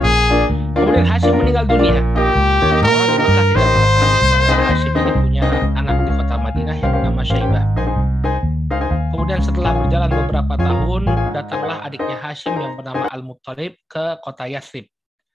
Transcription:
X:1
M:4/4
L:1/16
Q:"Swing" 1/4=128
K:Db
V:1 name="Trumpet"
A4 z12 | z2 =G6 B3 B3 c2- | c12 z4 | z16 |
z16 | z16 | z16 |]
V:2 name="Grand piano"
z2 [B,=DF=d] z3 [B,DFd] [B,DFA] z2 [B,DFd] [B,DFB] z2 [B,DFf] [B,DFd] | z2 [B,E=Ge] z3 [B,EGd] [B,EGe] z2 [B,EGc] [B,EGe] z2 [B,EGd] [B,EGe] | z2 [CEAe] z3 [CEAe] [CEAe] z2 [CEAe] [CEAc] z2 [CEAe] [CEAe] | z2 [DFAf] [DFAf] [df]2 [fa]4 [D=Gcf] [DGcf] z2 [DGcf] [DGc=g] |
z2 [EAca] [EAca] z2 [EAca] z3 [EAcf] [EAca] [fa]2 [ac']2- | [ac']2 [FAda] [FAda] z2 [FAda] z3 [FAda] [FAdb] z2 [FAda] [FAda] | z2 [EAca] [EAcg] z2 [EAce] z3 [EAca] [EAcb] z2 [EAca] [EAcg] |]
V:3 name="Grand piano" clef=bass
B,,6 z8 z2 | B,,6 z8 z2 | A,,6 z8 z2 | D,6 z2 E,6 z2 |
A,,6 z8 z2 | D,6 z8 z2 | A,,6 z8 z2 |]
V:4 name="Fingered electric bass" clef=bass
B,,,4 =D,,4 F,,4 D,,2 _C,,2 | B,,,4 D,,2 E,,2 B,,4 =G,,2 =A,,,2 | A,,,4 C,,4 E,,4 C,,4 | D,,2 C,,2 D,,4 E,,2 C,,2 B,,,2 =A,,,2 |
A,,,2 B,,,2 C,,4 E,,2 D,,2 E,,2 =D,,2 | D,,2 B,,,2 C,,4 D,,2 F,,2 B,,,2 =A,,,2 | z16 |]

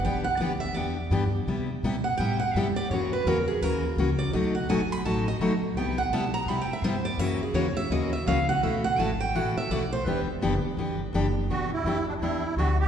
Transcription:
X:1
M:4/4
L:1/16
Q:"Swing" 1/4=168
K:Em
V:1 name="Steel-string acoustic guitar"
g2 f2 d2 e2 d8- | d4 z2 f2 g2 f2 e2 d2 | ^c2 B2 ^A2 ^G2 A6 d2 | ^d2 f2 ^g2 b2 a2 d2 z4 |
g2 f2 a2 ^a2 (3b2 g2 e2 c2 d2 | e2 ^G2 ^c2 e2 ^d2 e2 =f2 ^f2 | e2 f2 a2 g2 f2 e2 d2 c2 | B2 z12 z2 |
z16 |]
V:2 name="Accordion"
z16 | z16 | z16 | z16 |
z16 | z16 | z16 | z16 |
F2 E4 D2 E4 F2 G2 |]
V:3 name="Steel-string acoustic guitar"
[E,B,DG]2 z2 [E,B,DG] z3 [E,B,DG]2 z2 [E,B,DG] z3 | [C,G,B,EG]2 z2 [C,G,B,EG] z3 [C,G,B,EG]2 z2 [C,G,B,EG] z3 | [^C,E,^A,^CF]2 z2 [C,E,A,CF] z3 [C,E,A,CF]2 z2 [C,E,A,CF] z3 | [B,,F,A,^DF]2 z2 [B,,F,A,DF] z3 [B,,F,A,DF]2 z2 [B,,F,A,DF] z3 |
[C,G,B,EG]2 z2 [C,G,B,EG] z3 [C,G,B,EG]2 z2 [C,G,B,EG] z3 | [^C,E,^A,^CF]2 z2 [C,E,A,CF] z3 [C,E,A,CF]2 z2 [C,E,A,CF] z3 | [B,,E,A,EF]2 z2 [B,,E,A,EF] z3 [B,,E,A,EF]2 z2 [B,,E,A,EF] z3 | [E,B,DG]2 z2 [E,B,DG] z3 [E,B,DG]2 z2 [E,B,DG] z3 |
[E,B,DG]2 z2 [E,B,DG] z3 [E,B,DG]2 z2 [E,B,DG] z3 |]
V:4 name="Upright bass" clef=bass
B,,,4 D,,4 E,,4 G,,4 | C,4 B,,4 A,,4 G,,2 z2 | F,,4 E,,4 ^D,,4 ^C,,4 | B,,,4 G,,,4 A,,,4 B,,,2 z2 |
C,,4 B,,,4 B,,2 z2 G,,4 | F,,4 E,,4 ^D,,4 ^C,,4 | B,,,4 ^G,,,4 A,,,2 z2 B,,,4 | E,,,4 F,,,2 z2 G,,,4 F,,,4 |
B,,,4 F,,4 E,,4 D,,4 |]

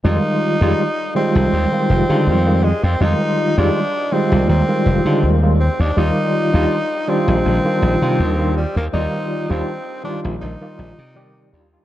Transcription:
X:1
M:4/4
L:1/16
Q:"Swing 16ths" 1/4=81
K:Fdor
V:1 name="Tenor saxophone"
E6 C8 A, C | E3 D3 C2 C4- C z C D | E6 C8 G, B, | E3 C3 D2 E6 z2 |]
V:2 name="Tine electric piano" clef=bass
[E,G,A,F]3 [E,G,A,F] z2 [E,G,A,F]3 [E,G,A,F]2 [E,G,A,F]2 [E,G,A,F] z2 | [E,G,A,F]3 [E,G,A,F] z2 [E,G,A,F]3 [E,G,A,F]2 [E,G,A,F]2 [E,G,A,F] z2 | [E,G,Fd]3 [E,G,DF] z2 [E,G,DF]3 [E,G,DF]2 [E,G,DF]2 [E,G,DF] z2 | [E,G,Fd]3 [E,G,DF] z2 [E,G,DF]3 [E,G,Fd]2 z [E,G,Gd]2 [E,G,DF] [E,G,DF] |]
V:3 name="Slap bass" clef=bass
F,, z2 F,, z3 C,, E,, z F,,, D, F,,2 z F,, | F,, z2 F,, z3 C,, E,, z F,,, D, E,,2 z E,, | E,, z2 E,, z3 B,,, B,,, z B,,, C, E,,2 z E,, | E,, z2 E,, z3 B,,, B,,, z B,,, C,3 E,, z |]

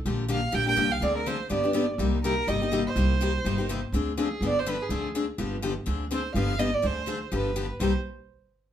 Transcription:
X:1
M:4/4
L:1/8
Q:"Swing" 1/4=248
K:Cm
V:1 name="Violin"
z2 f2 g g2 f | d B c2 d3 z | z2 B2 e2 z c- | c6- c z |
z2 A2 d c =B A- | A z6 z | z2 c2 f2 e d | c3 z =B3 z |
c z6 z |]
V:2 name="Steel-string acoustic guitar"
[D,F,B,DG] z [D,F,B,DG] z [D,F,B,DG] [B,DG] [D,F,B,DG] z | [D,F,CDA] z [D,F,CDA] z [D,F,=B,DG] [B,DG] [D,F,B,DG] z | [C,G,B,EG] z [C,G,B,EG] z [C,G,B,EG] [B,EG] [C,G,B,EG] z | [C,G,B,EG] z [C,G,B,EG] z [C,G,B,EG] [B,EG] [C,G,B,EG] z |
[D,F,CDA] z [D,F,CDA] z [D,F,=B,DG] z [D,F,B,DG] z | [D,F,CDA] z [D,F,CDA] z [D,F,=B,DG] z [D,F,B,DG] z | [D,F,CDA] z [D,F,CDA] z [D,F,=B,DG] z [D,F,B,DG] z | [D,F,CDA] z [D,F,CDA] z [D,F,=B,DG] z [D,F,B,DG] z |
[C,G,B,EG] z6 z |]
V:3 name="Upright bass" clef=bass
B,,,4 B,,,2 C,,2 | D,,4 G,,,4 | C,,4 G,,,4 | C,,4 G,,,4 |
D,,4 G,,,4 | D,,4 G,,,4 | D,,4 G,,,4 | D,,4 G,,,4 |
C,, z6 z |]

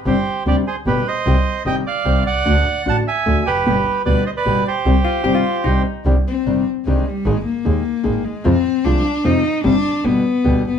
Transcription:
X:1
M:3/4
L:1/16
Q:1/4=150
K:Cm
V:1 name="Bandoneon"
[Gc]4 [Gd]2 [Ac]2 [G=B]2 [ce]2- | [ce]4 [eg]2 [df]4 [d^f]2- | [d^f]4 [f=a]2 [=e_a]4 [G=B]2- | [G=B]4 [Bd]2 [ce] [Bd]3 [Gc]2- |
[Gc]8- [Gc]2 z2 | z12 | z12 | z12 |
z12 |]
V:2 name="Hollow-body jazz guitar"
z12 | z12 | z12 | z12 |
z2 F2 G F3 E4 | z12 | z12 | z12 |
z12 |]
V:3 name="Cello"
z12 | z12 | z12 | z12 |
z12 | z2 C4 z2 A,2 G,2 | A,2 B,8 A,2 | C4 D4 E4 |
D4 =B,6 B,2 |]
V:4 name="Nylon-string guitar" clef=bass
[C,G,CDG]2 z2 [C,G,CDG]2 z2 [=B,,D,G,=B,G]2 z2 | [C,E,G,CG]2 z2 [C,E,G,CG]2 z2 [C,E,G,CG]2 z2 | [D,=A,D^F]2 z2 [D,A,DF]2 z2 [D,A,DF]2 z2 | [=B,,D,G,=B,G]2 z2 [B,,D,G,B,G]2 z2 [B,,D,G,B,G]2 z2 |
[C,E,G,CG]2 z2 [C,E,G,CG]2 z2 [C,E,G,CG]2 z2 | [C,E,G,DG]2 z2 [C,E,G,DG]2 z2 [C,E,G,DG]2 z2 | [E,A,EA]2 z2 [E,A,EA]2 z2 [E,A,EA]2 z2 | [C,F,A,CF]2 z2 [C,F,A,CF]2 z2 [C,F,A,CF]2 z2 |
[C,G,CDG]2 z2 [=B,,D,G,=B,G]2 z2 [B,,D,G,B,G]2 z2 |]
V:5 name="Double bass" clef=bass
G,,,2 z2 D,,2 z2 G,,,2 z2 | C,,2 z2 G,,,2 z2 C,,2 C,,2 | D,,2 z2 =A,,,2 z2 D,,2 F,,,2 | G,,,2 z2 D,,2 z2 G,,,2 z2 |
C,,2 z2 G,,,2 z2 C,,2 z2 | C,,2 z2 G,,,2 z2 C,,2 z2 | A,,,2 z2 E,,2 z2 A,,,2 z2 | F,,2 z2 C,,2 z2 F,,2 z2 |
G,,,2 z2 G,,,2 z2 D,,2 ^F,,,2 |]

